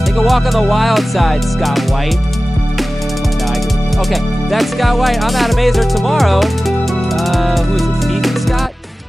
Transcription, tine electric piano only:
Already playing: B2 E3 G3 B3 B4
0.06 B2
0.30 E3
0.51 G3
0.74 B3
0.97 B4
1.21 B3
1.43 G3
1.65 E3
1.88 D3
2.12 F#3
2.35 A3
2.56 D4
2.79 D5
3.02 D4
3.25 A3
3.47 F#3
3.70 D3
3.92 F#3
4.15 A3
4.38 D4
4.61 D5
4.84 D4
5.06 A3
5.29 F#3
5.51 B2
5.75 E3
5.97 G3
6.19 B3
6.42 B4
6.66 B3
6.88 G3
7.11 E3
7.34 B2
7.57 E3
7.79 G3
8.01 B3
8.24 B4
8.48 B3

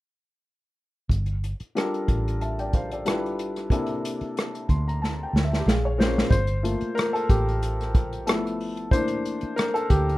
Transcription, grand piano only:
1.75 G3 D4 F4 A4 A#4
2.41 E5 A5
2.59 D5 G5
2.74 C5 F5
2.92 A4 D5
3.05 G3 D4 E4 F4 A4 B4
3.71 C3 A#3 D4 E4 A4
4.69 C6
4.88 A#5
5.02 A5
5.23 G5
5.45 E5
5.59 G4
5.66 G#4 F5
5.85 C#5
5.98 A#2 A#3 C#4 G#4 C5
6.30 C5
6.63 A3 A#3 F4
6.95 A#4
7.13 A4
7.29 G4
8.27 F3 A3 B3 E4 A4
8.91 E3 A3 A#3 D4 C5
9.56 A#4
9.74 A4
9.90 G4

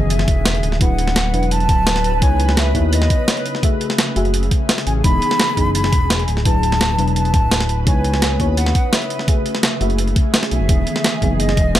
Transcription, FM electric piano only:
Already playing: D#3 E3 B3 D#4 G#4
0.80 F#3 D4 E4 B4
1.33 F#3 D4 E4 B4
2.21 B3 D#4 E4 C#5
2.74 B3 D#4 E4 C#5
3.62 A3 F#4 G#4 E5
4.15 A3 F#4 G#4 E5
5.03 E3 B3 D#4 G#4
5.56 E3 B3 D#4 G#4
6.44 F#3 D4 E4 B4
6.97 F#3 D4 E4 B4
7.86 B3 D#4 E4 C#5
8.39 B3 C#4 E4 C#5
9.27 A3 F#4 G#4 E5
9.80 A3 F#4 G#4 E5
10.68 D#3 E3 B3 G#4
11.21 E3 B3 D#4 G#4

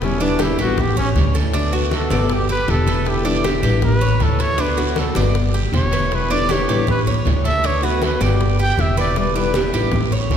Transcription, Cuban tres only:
Already playing: B4
0.20 D4
0.39 G4
0.59 G4
0.97 C#5
1.35 A4
1.54 D4
1.73 F#4
2.11 D5
2.49 G4
2.87 B4
3.25 D4
3.44 G4
3.63 G4
4.01 C#5
4.40 A4
4.58 D4
4.78 F#4
5.16 D5
5.54 G4
5.93 B4
6.30 D4
6.49 G4
6.69 G4
7.07 C#5
7.45 A4
7.64 D4
7.83 F#4
8.21 D5
8.59 G4
8.97 B4
9.36 D4
9.55 G4
9.74 G4
10.12 C#5

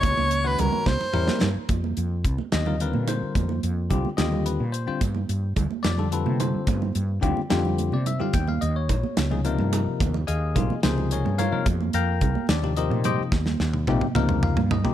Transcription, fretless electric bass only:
0.04 C#2
0.18 C#2
0.59 C#2
0.86 C2
1.01 muted fretless electric bass stroke
1.15 E2
1.29 muted fretless electric bass stroke
1.42 G2
1.56 muted fretless electric bass stroke
1.69 F2
1.97 F2
2.25 C2
2.39 muted fretless electric bass stroke
2.53 D#2
2.94 A#2
3.22 muted fretless electric bass stroke
3.35 F2
3.63 F2
3.91 C2
4.05 muted fretless electric bass stroke
4.18 D#2
4.60 A#2
4.88 muted fretless electric bass stroke
5.01 G2
5.29 G2
5.57 D2
5.71 muted fretless electric bass stroke
5.85 F2
6.26 C3
6.55 muted fretless electric bass stroke
6.67 G2
6.95 G2
7.23 D2
7.52 F2
7.93 C3
8.21 muted fretless electric bass stroke
8.34 D#2
8.62 D#2
8.89 A#1
9.04 muted fretless electric bass stroke
9.17 C#2
9.59 G2
9.87 muted fretless electric bass stroke
10.01 D#2
10.28 D#2
10.56 A#1
10.69 muted fretless electric bass stroke
10.84 C#2
11.25 G2
11.53 muted fretless electric bass stroke
11.66 F2
11.94 F2
12.22 C2
12.35 muted fretless electric bass stroke
12.49 D#2
12.90 A#2
13.19 muted fretless electric bass stroke
13.32 D#2
13.60 D#2
13.87 A#1
14.02 muted fretless electric bass stroke
14.15 C#2
14.57 G2
14.85 muted fretless electric bass stroke

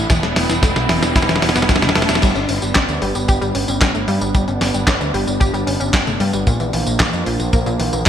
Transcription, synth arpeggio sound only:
0.10 E3
0.23 A3
0.36 A3
0.50 E3
0.63 A3
0.76 B2
0.89 E3
1.03 E3
1.16 E4
1.29 E3
1.42 F#3
1.56 B3
1.69 B2
1.82 D3
1.95 A3
2.09 E4
2.22 G3
2.35 C#4
2.49 C#4
2.62 G3
2.75 C#4
2.89 D3
3.02 G3
3.15 G3
3.28 G4
3.41 G3
3.55 C#4
3.68 C#4
3.81 C#4
3.95 A3
4.08 G3
4.21 G3
4.34 G3
4.48 C#4
4.61 C#4
4.74 G3
4.87 C#4
5.01 D3
5.14 G3
5.27 G3
5.40 G4
5.54 G3
5.67 C#4
5.80 C#4
5.93 C#4
6.07 A3
6.20 G3
6.33 G3
6.47 A#2
6.60 E3
6.73 E3
6.86 A#2
7.00 E3
7.13 F2
7.26 A#2
7.40 A#2
7.53 A#3
7.66 A#2
7.80 E3
7.93 E3

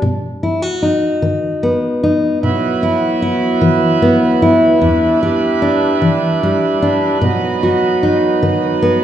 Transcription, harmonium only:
2.43 F#3 B3 E4 B4
4.82 G3 D4
7.22 F#3 B3 D#4

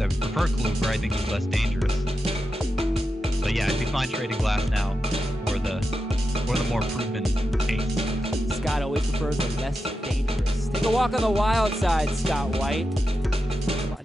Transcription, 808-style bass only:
Already playing: F#1
0.39 F#1
1.00 C#2
1.36 F#2
1.54 F#1
2.61 F#1
3.25 F#1
4.40 F#1
5.47 F#1
6.11 F#1
7.25 F#1
8.33 F#1
8.96 F#1
10.11 F#1
11.18 F#1
11.82 F#1
12.43 C#2
12.78 F#2
12.97 F#1

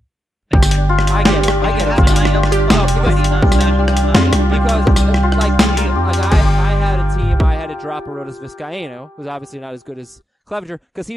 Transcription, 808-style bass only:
0.53 G1
1.98 G1
2.70 F1
3.06 G1
3.42 C2
4.14 F2
4.33 C2
4.87 C2
5.95 F2
6.32 G1

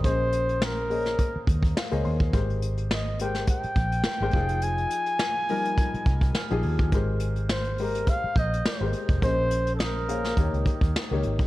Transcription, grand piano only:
0.05 A#3 C#4 G#4 C5 D#5
0.90 A#3 G#4 C5 C#5 D#5
1.77 F5
1.92 A#3 G#4 C5 C#5 D#5
2.05 C6
2.33 G#3 G4 A#4 C5
3.21 G#3 G4 A#4 C5
4.22 G#3 G4 A#4 C5
4.34 F3 D#4 F4 G#4
5.49 F3 G3 D#4 A#4
6.50 F3 D#4 G4 G#4
6.93 G#3 G4 A#4 C5
7.79 G#3 G4 A#4 C5
8.80 G#3 G4 A#4 C5
9.22 A#3 C#4 G#4 C5 D#5
10.08 A#3 G#4 C5 C#5 F5
10.38 D#3 A#3 G4 C#5
11.11 D#3 A#3 G4 C#5

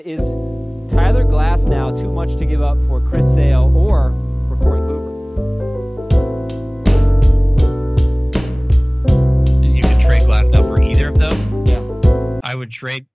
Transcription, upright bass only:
0.19 A1
0.93 F#1
1.67 B1
2.41 B1
3.15 C2
3.89 B1
4.62 D2
5.36 G#1
6.11 A1
6.86 F#1
7.58 B1
8.34 B1
9.08 C2
9.82 B1
10.54 D2
11.30 G#1
12.04 A1

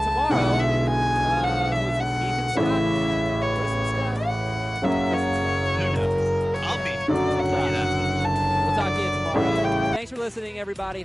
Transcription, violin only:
Already playing: A5
0.31 F#5
0.59 E5
0.87 G#5
1.44 F#5
1.72 E5
2.00 F#5
2.56 E5
3.42 C#5
4.27 F#5
4.84 E5
5.14 C#5
5.98 A#4
6.55 C#5
7.11 D5
7.40 F#5
8.25 A5
8.80 D5
9.37 E5
9.64 G5
9.93 F#5

